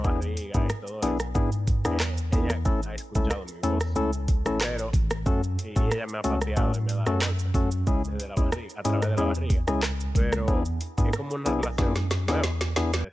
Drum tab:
HH |--x---x---x---x-|--x---x---x---x-|--x---x---x---x-|--x---x---x---x-|
SH |xxxxxxxxxxxxxxxx|xxxxxxxxxxxxxxxx|xxxxxxxxxxxxxxxx|xxxxxxxxxxxxxxxx|
CP |------------x---|------------x---|------------x---|------------x---|
SD |----r--r---rr--r|----r--r---rr--r|----r--r---rr---|----r--r---rr--r|
BD |o--o----o-o---o-|o--o------o---o-|o--o----o-----o-|o--o------o---o-|

HH |--x---x---x---x-|
SH |xxxxxxxxxxxxxxxx|
CP |----------------|
SD |----r--roooooooo|
BD |o--o----o-------|